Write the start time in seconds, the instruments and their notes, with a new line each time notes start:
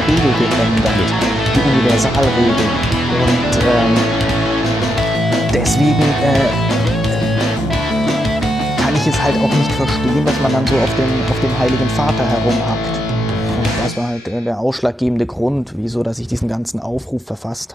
0.00 picked electric bass A1, distorted electric guitar A2 E3 A3, lead electric guitar E3 E4
0.09 kick
0.17 picked electric bass A1, distorted electric guitar A2 E3 A3, lead electric guitar F#3 F#4, kick, crash
0.34 picked electric bass A1, lead electric guitar E3 E4
0.51 picked electric bass A1, distorted electric guitar A2 E3 A3, snare, crash
0.69 picked electric bass F#1, distorted electric guitar A2 E3 A3
0.77 kick
0.86 picked electric bass A1, distorted electric guitar A2 E3 A3, lead electric guitar E3 E4, kick, crash
1.03 picked electric bass A1
1.12 lead electric guitar F#3 F#4
1.19 picked electric bass A1, distorted electric guitar A2 E3 A3, snare, crash
1.37 picked electric bass A1, distorted electric guitar A2 E3 A3, lead electric guitar A3 A4
1.46 kick
1.55 picked electric bass A1, distorted electric guitar A2 E3 A3, lead electric guitar B3 B4, kick, crash
1.72 picked electric bass A1, lead electric guitar A3 A4
1.88 picked electric bass A1, distorted electric guitar A2 E3 A3, snare, crash
2.06 picked electric bass E1, distorted electric guitar E2 B2 E3
2.15 kick
2.23 picked electric bass E1, distorted electric guitar E2 B2 E3, lead electric guitar B3 B4, kick, crash
2.39 picked electric bass E1
2.49 lead electric guitar C#4 C#5
2.57 picked electric bass E1, distorted electric guitar E2 B2 E3, snare, crash
2.74 picked electric bass E1, distorted electric guitar E2 B2 E3, lead electric guitar E3 E4
2.83 kick
2.92 picked electric bass E1, distorted electric guitar E2 B2 E3, kick, crash
3.08 picked electric bass E1, lead electric guitar F#3 F#4
3.19 lead electric guitar E3 E4
3.26 picked electric bass E1, distorted electric guitar E2 B2 E3, snare, crash
3.43 picked electric bass D2, distorted electric guitar E2 B2 E3, lead electric guitar D4 D5
3.52 kick
3.59 picked electric bass A1, distorted electric guitar A2 E3 A3, lead electric guitar C#4 C#5, kick, crash
3.78 picked electric bass A1
3.95 picked electric bass A1, distorted electric guitar A2 E3 A3, snare, crash
4.12 picked electric bass A1, distorted electric guitar A2 E3 A3
4.21 kick
4.29 picked electric bass A1, distorted electric guitar A2 E3 A3, kick, crash
4.46 picked electric bass A1
4.63 picked electric bass A1, distorted electric guitar A2 E3 A3, snare
4.80 picked electric bass F#1, distorted electric guitar A2 E3 A3, snare
4.97 picked electric bass A1, distorted electric guitar A2 E3 A3, lead electric guitar E4 E5, kick, open hi-hat
5.15 picked electric bass A1, distorted electric guitar A2 E3, open hi-hat
5.31 picked electric bass A2, distorted electric guitar A2 E3, snare, open hi-hat
5.49 picked electric bass A1, distorted electric guitar A2 E3, kick, open hi-hat
5.66 picked electric bass A1, distorted electric guitar A2 E3, lead electric guitar F#4 F#5, kick, open hi-hat
5.83 picked electric bass A1, distorted electric guitar A2 E3, open hi-hat
6.01 picked electric bass A1, distorted electric guitar A2 E3 A3, snare, open hi-hat
6.17 picked electric bass E2, distorted electric guitar A2 E3, open hi-hat
6.34 picked electric bass A1, distorted electric guitar A2 E3 A3, lead electric guitar E4 E5, kick, open hi-hat
6.52 picked electric bass A1, distorted electric guitar A2 E3, lead electric guitar E4 E5, open hi-hat
6.69 distorted electric guitar A2 E3, picked electric bass A2, lead electric guitar C#4 C#5, snare, open hi-hat
6.86 picked electric bass A1, distorted electric guitar A2 E3, lead electric guitar C#4 C#5, kick, open hi-hat
7.04 picked electric bass A1, distorted electric guitar A2 E3, kick, open hi-hat
7.21 picked electric bass A1, distorted electric guitar A2 E3, open hi-hat
7.38 picked electric bass A1, distorted electric guitar A2 E3 A3, snare, open hi-hat
7.55 picked electric bass C#2, distorted electric guitar A2 E3, open hi-hat
7.70 picked electric bass D2, distorted electric guitar D3 A3 D4, lead electric guitar E4 E5, kick, open hi-hat
7.90 picked electric bass D2, distorted electric guitar D3 A3, open hi-hat
8.07 distorted electric guitar D3 A3, picked electric bass D3, snare, open hi-hat
8.24 picked electric bass D2, distorted electric guitar D3 A3, kick, open hi-hat
8.41 picked electric bass D2, distorted electric guitar D3 A3, lead electric guitar F#4 F#5, kick, open hi-hat
8.59 picked electric bass D2, distorted electric guitar D3 A3, open hi-hat
8.77 picked electric bass D2, distorted electric guitar D3 A3 D4, snare, open hi-hat
8.95 picked electric bass A2, distorted electric guitar D3 A3, lead electric guitar A4 A5, open hi-hat
9.13 picked electric bass D2, distorted electric guitar D3 A3 D4, kick, open hi-hat
9.32 picked electric bass D2, distorted electric guitar D3 A3, open hi-hat
9.50 distorted electric guitar D3 A3, picked electric bass D3, snare, open hi-hat
9.69 picked electric bass D2, distorted electric guitar D3 A3, kick, open hi-hat
9.89 picked electric bass D2, distorted electric guitar D3 A3, kick, open hi-hat
10.08 picked electric bass D2, distorted electric guitar D3 A3, open hi-hat
10.27 picked electric bass D2, distorted electric guitar D3 A3 D4, snare, open hi-hat
10.46 picked electric bass A2, distorted electric guitar D3 A3, snare
10.67 picked electric bass A1, distorted electric guitar A2 E3 A3, kick, crash
10.87 kick, crash
11.08 crash
11.28 kick, crash
11.49 crash
11.68 kick, crash
11.89 crash
12.09 kick, crash
12.29 crash
12.49 snare
12.68 high tom
12.89 high tom
13.09 mid tom
13.29 mid tom
13.49 floor tom
13.64 picked electric bass A1, distorted electric guitar A2 E3, kick, snare, crash
13.68 distorted electric guitar A3